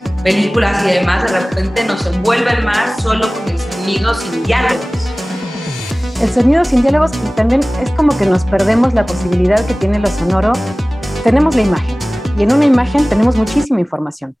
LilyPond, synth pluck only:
\new Staff \with { instrumentName = "Synth pluck" } { \time 4/4 \key b \phrygian \tempo 4 = 123 fis16 fis16 b16 d'16 b16 b16 fis16 fis16 b16 d'16 b16 b16 fis16 fis16 b16 d'16 | b16 b16 fis16 fis16 b16 d'16 b16 b16 fis16 fis16 b16 d'16 b16 b16 fis16 fis16 | b16 d'16 b16 b16 fis16 fis16 b16 d'16 b16 b16 fis16 fis16 r4 | b16 b16 fis16 fis16 b16 d'16 b16 b16 fis16 fis16 b16 d'16 b16 b16 fis16 fis16 |
b16 d'16 b16 b16 fis16 fis16 b16 d'16 b16 b16 fis16 fis16 b16 d'16 b16 b16 | fis16 fis16 b16 d'16 b16 b16 fis16 fis16 b16 d'16 b16 b16 fis16 fis16 b16 d'16 | b16 b16 fis16 fis16 b16 d'16 b16 b16 fis16 fis16 b16 d'16 b16 b16 fis16 fis16 | }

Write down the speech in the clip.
películas y demás, de repente nos envuelven más solo con el sonido sin diálogos. El sonido sin diálogos y también es como que nos perdemos la posibilidad que tiene lo sonoro. Tenemos la imagen y en una imagen tenemos muchísima información.